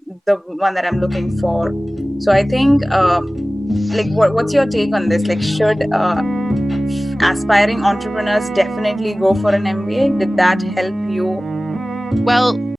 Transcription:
0.91 C#2
1.27 G#2
1.63 E4 G#4
1.97 C#4
2.32 C#2
2.68 G#2
3.01 E4 G#4
3.35 C#4
3.70 G#2
4.04 D#3
4.37 D#4 G#4
4.73 C#4
5.06 G#2
5.41 D#3
5.77 D#4 G#4
6.14 B3 C#4
6.50 C#2 C#4
7.21 G#3 C#4 E4 G#4
7.91 B3
8.95 A3
9.29 G#2 G#3
10.00 C#4 D#4 C#5
10.36 F#3
10.70 G#3
11.40 D#3
11.75 B3
12.11 A2 C#4

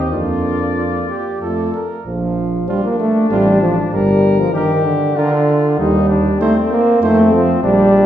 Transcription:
Already playing: D#2 C4 D#4 G4
0.12 F2 A#3 D4 F4 D5
0.77 F4
1.09 G4
1.41 F2 A3 F4 A4
1.74 A#4
2.06 A#1 F3
2.69 G3 D4 F4
2.84 A#3
3.00 A3
3.31 A1 G3 C4 F4
3.62 F3
3.93 G1 G3 A#4
4.40 F3
4.54 D#3 D4 G4 A#4
4.85 D3
5.16 D3 D4 F4 A#4
5.79 D#2 G3 D#4
6.09 D4
6.41 A3 C4 D#4 C5
6.71 A#3
7.02 F2 A3 C4 D#4 C5
7.33 F3
7.63 A#1 G3 D4

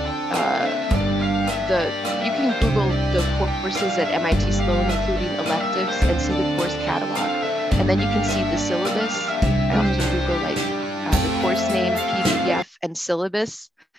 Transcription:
Already playing: D3 F3 C4 D4 A4
0.05 A4 G5
0.33 F3 C4 D4 A4 F5, cross-stick, closed hi-hat
0.61 C4 D4 A4
0.66 E5
0.88 G1 G2 D3 G3 A#3 D4 G4, kick, closed hi-hat
0.94 D5
1.19 G4 F5
1.46 G3 A#3 D4 G4 E5, cross-stick, closed hi-hat
1.74 G3 A#3 D4 G4
1.79 D5
2.03 G3 A#3 D4 G4 D5, cross-stick, closed hi-hat
2.22 E5
2.31 G3 A#3 D4 G4
2.49 C5
2.61 C2 C3 G3 D4 E4 G4, kick, closed hi-hat
2.89 G4 D5
3.17 G3 D4 E4 G4, cross-stick, closed hi-hat
3.46 G4 G5
3.75 G3 D4 E4 F5, cross-stick, closed hi-hat
3.79 G4
4.02 D4 E4 G4 E5
4.07 D4
4.31 G1 G2 D3 G3 A#3 D4 G4 D5, kick, closed hi-hat
4.59 G4 F5
4.88 G3 A#3 D4 G4 E5, cross-stick, closed hi-hat
5.17 G4 D5
5.44 G3 A#3 D4 G4 D5, cross-stick, closed hi-hat
5.60 E5
5.73 G3 A#3 D4 G4
5.88 C5
6.01 D2 D3 F3 C4 D4 A4, kick, closed hi-hat
6.30 A4 D5
6.57 F3 C4 D4 A4, cross-stick, closed hi-hat
6.87 A4 G5
7.14 F3 C4 D4 A4 F5, cross-stick, closed hi-hat
7.42 C4 D4 A4 E5
7.71 G1 G2 D3 G3 A#3 D4 G4 D5, kick, closed hi-hat
7.99 G4 F5
8.27 G3 A#3 E5, cross-stick, closed hi-hat
8.31 D4 G4
8.57 G4 D5
8.85 G3 A#3 D4 G4 D5, cross-stick, closed hi-hat
9.00 F5
9.14 G3 A#3 D4 G4
9.29 E5
9.42 C2 C3 G3 D4 E4 G4, kick, closed hi-hat
9.70 G4 C5
9.99 G3 D4 E4 G4, snare, closed hi-hat
10.27 G4
10.55 G3 D4 E4 G4, snare, closed hi-hat
10.83 D4
11.10 F2 F3 A3 C4 F4 G4 A4 G5, kick, crash, shaker
11.14 G4
11.41 E5, shaker
11.55 shaker
11.68 A3 C4 F4 G4 A4, closed hi-hat, shaker
11.95 F3 C4 F4 G4 A4 F5, shaker
12.00 C4
12.25 A3 C4 F4 G4 C5 F5, snare, closed hi-hat
12.29 G4
12.53 C4 F4 G4

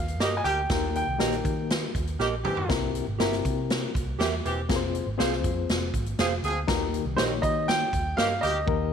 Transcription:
Already playing: D#2 F5
0.08 closed hi-hat
0.19 G2 D#3 A#3 G4 A#4 D#5, snare, closed hi-hat
0.37 G#5
0.44 D2 D#3 A#3 G4 G5, closed hi-hat
0.69 D#2 D#3 A#3 D#4 G4 A#4, kick, snare, closed hi-hat
0.95 G5, closed hi-hat
1.07 C2
1.18 A#1 A#3 D#4 G4 A#4 D#5, snare, closed hi-hat
1.32 closed hi-hat
1.44 D#3, kick, closed hi-hat
1.70 snare, closed hi-hat
1.95 D#2, kick, closed hi-hat
2.07 closed hi-hat
2.19 A#1 D#3 A#3 G4 A#4 D#5, snare
2.44 D#3 E3 C4 G4, mid tom
2.57 floor tom
2.69 C2 C3 C4 E4 G4 A#4, kick, snare, closed hi-hat
2.95 closed hi-hat
3.08 G#1
3.19 G1 C4 E4 G4 A#4 E5, snare, closed hi-hat
3.33 snare, closed hi-hat
3.45 C3, kick, closed hi-hat
3.70 snare, closed hi-hat
3.95 C2, kick, closed hi-hat
4.19 E2 E3 C4 G4 A#4 E5, snare, closed hi-hat
4.45 E1 E3 C4 G4, closed hi-hat
4.69 F1 C4 F4 G#4 A#4, kick, snare, closed hi-hat
4.76 C5
4.95 closed hi-hat
5.07 G#1
5.18 C2 C4 F4 G#4 C5 F5, snare, closed hi-hat
5.32 snare
5.44 F2, kick, closed hi-hat
5.69 F1, snare, closed hi-hat
5.94 G#1, kick, closed hi-hat
6.06 closed hi-hat
6.19 F1 F3 C4 G#4 C5 F5, snare, closed hi-hat
6.43 D2 F3 C4 G#4, closed hi-hat
6.68 D#2 D#3 A#3 D#4 G4 A#4, kick, snare, closed hi-hat
6.94 closed hi-hat
7.05 C2
7.16 A#1 A#3 D#4 G4 A#4 C5 C#5 D#5, snare, closed hi-hat
7.42 D#3 D#5, kick, closed hi-hat
7.68 G5, snare, closed hi-hat
7.93 D#2, kick, closed hi-hat
8.17 G2 D#3 A#3 G4 A#4 D#5 F5, snare, closed hi-hat
8.41 D2 D#3 A#3 G4 D#5, closed hi-hat
8.66 D#2 D#3 A#3 D#4 G4 A#4, kick

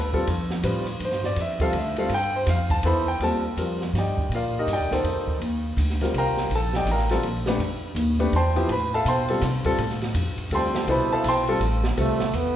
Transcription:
Already playing: D2
0.13 G3 C4 F4 A4, kick
0.27 F2, ride
0.50 snare
0.63 A2 G3 C4 F4 B4, hi-hat pedal, ride
0.87 ride
1.00 G2, ride
1.05 C5
1.12 snare
1.24 D5, snare
1.36 F2, hi-hat pedal, ride
1.41 E5
1.60 G3 C4 F4 A4 F5, kick, ride
1.73 D2, ride
1.78 E5
1.96 G3 C4 F4 A4 F5, ride
2.09 G2, ride
2.14 G5
2.36 C5
2.46 F2 F5, snare, hi-hat pedal, ride
2.70 A5, kick, ride
2.83 E2 B3 E4 A4 C5 B5, ride
3.08 G5
3.19 D#2 G3 C4 F4 A4, ride
3.24 A5
3.57 F2 G3 C4 F4 A#4, hi-hat pedal, ride
3.81 snare
3.93 G2, snare, ride
3.98 G4 D5 D#5 G5
4.18 kick
4.29 A#2, ride
4.35 F4 A#4 D5 F5
4.59 D#4 G4 A#4 D#5
4.67 G2, hi-hat pedal, ride
4.73 G4 D5 D#5 G5
4.79 D#2
4.91 D2 A#3 D#4 A4 C5, snare
5.04 F2, ride
5.28 kick
5.40 D#2, ride
5.77 D2, hi-hat pedal, ride
5.90 snare
6.01 G3 C4 F4 A#4, snare, ride
6.14 C2, ride
6.18 A#4 F5 G5 A#5
6.37 snare
6.50 A#1, ride
6.55 A4 A5
6.73 G4 D5 D#5 G5, snare
6.85 A1, hi-hat pedal, ride
6.91 A#4 F5 G5 A#5
6.98 snare
7.09 G3 C4 F4 A4, snare, ride
7.23 A#1, ride
7.46 A3 D4 G4 B4, snare
7.58 F2, ride
7.95 D#2, hi-hat pedal, ride
8.19 A3 D4 G4 B4, ride
8.32 E2 A5 C6, ride
8.36 C5 G5
8.56 F3 B3 E4 G4, ride
8.69 A2 B4 B5, ride
8.94 A4 E5 F5 A5
9.05 B2 C5 G5 C6, hi-hat pedal, ride
9.09 A5
9.28 G3 C4 F4 A4, ride
9.41 C3, snare, hi-hat pedal, ride
9.64 G3 C4 F4 A4, kick, ride
9.78 A2, ride
9.90 snare
10.02 snare, ride
10.14 F2, hi-hat pedal, ride
10.37 muted upright bass stroke, ride
10.50 D2 G3 C4 F4 A4, ride
10.55 C5 G5 A5 C6
10.75 snare
10.87 C2 B2 E4 A4 C5 B5, ride
10.91 B4
11.11 A4 E5 F5 A5, muted upright bass stroke
11.24 B1, hi-hat pedal, ride
11.28 C5 G5 A5 C6
11.47 G3 C4 F4 A4, ride
11.60 A1, ride
11.84 snare
11.97 C2 G3 A3 C4 F4 A4, ride
12.20 snare, ride
12.33 E2 B3, hi-hat pedal, ride

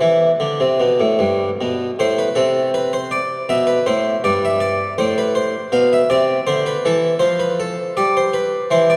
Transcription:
Already playing: G4 B4
0.01 E3
0.40 D3
0.60 C3
0.80 B2
1.00 A2
1.19 G2
1.61 B2
1.99 A2 C5
2.19 B4
2.35 C3 A4
2.74 B4
2.93 C5
3.11 D5
3.49 B2 E5
3.67 B4
3.86 A2 C5
4.24 G2 D5
4.45 E5
4.60 D5
4.98 A2 C5
5.18 B4
5.35 C5
5.72 B2 F5
5.93 E5
6.10 C3 D5
6.47 D3 C5
6.66 B4
6.85 E3 A4
7.19 F3 C5
7.40 B4
7.60 A4
7.97 G3 D5
8.17 C5
8.33 B4
8.71 E3 C5
8.90 D5

